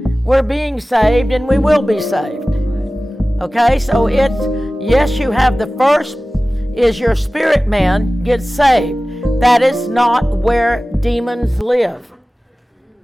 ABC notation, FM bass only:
X:1
M:4/4
L:1/16
Q:1/4=62
K:Bbmix
V:1 name="FM bass" clef=bass
B,,,4 A,,,2 B,,, z3 G,,,2 A,,, A,,, z =E,,, | F,,,4 G,,,2 A,,, z3 F,,,2 G,,, G,,, z _G,,, | G,,,4 F,,,2 G,,, z3 F,,,2 G,,, G,,, z =B,,, |]